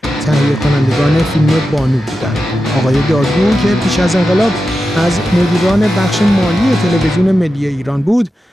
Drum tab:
CC |x-x-x-x-|x-x-x-x-|x-x-x-x-|x-x-x---|
HH |--------|--------|--------|--------|
SD |--o---o-|--o---o-|--o---o-|--o---oo|
FT |--------|--------|--------|--------|
BD |o---o---|o---o---|o---o---|o--o----|

CC |x-------|--------|x-------|
HH |-ooooooo|ooooooo-|--------|
SD |--o---o-|--o---oo|--------|
FT |--------|--------|o-------|
BD |o--ooo-o|---ooo--|o-------|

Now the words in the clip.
تهیه کنندگان فیلم بانو بودند. آقای دادگو که پیش از انقلاب از مدیران بخش مالی تلویزیون ملی ایران بود،